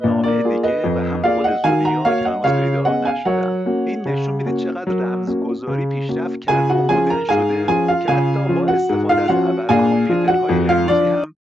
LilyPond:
\new Staff \with { instrumentName = "Upright piano" } { \time 2/4 \key fis \major \tempo 4 = 75 << { r16 <ais' d''>8 <b' dis''>8. <d'' eis''>16 <dis'' fis''>16 | <eis'' gis''>16 <fis'' ais''>16 <cis'' eis''>16 <dis'' fis''>16 <cis'' eis''>8 <dis'' fis''>16 <eis'' gis''>16 | <cis'' fis''>2~ | <cis'' fis''>4. r8 |
\key des \major <aes' aes''>16 <ges' ges''>16 <aes' aes''>16 <bes' bes''>16 <aes' f'' aes''>8 <aes' aes''>16 <f' f''>16 | <aes' f'' aes''>8. <ges' ges''>8 <f' f''>16 <ges' ges''>8 | <aes' f'' aes''>8. <ges' ges''>8 <f' f''>16 <d' d''>8 | } \\ { <ais, d'>8 <ais eis' gis'>8 eis,8 <ais eis' gis'>8 | <dis fis'>8 <ais fis'>8 <cis eis'>8 <b cis' gis'>8 | <fis ais'>8 <ais cis' fis'>8 cis8 <ais cis' fis'>8 | <fis ais'>8 <ais cis' fis'>8 cis8 <ais cis' fis'>8 |
<des f'>8 <f des' f'>8 aes,8 <f des' f'>8 | <des f'>8 <f des' f'>8 aes,8 <f des' f'>8 | <bes, d'>8 <f d' f'>8 f,8 <f f'>8 | } >> }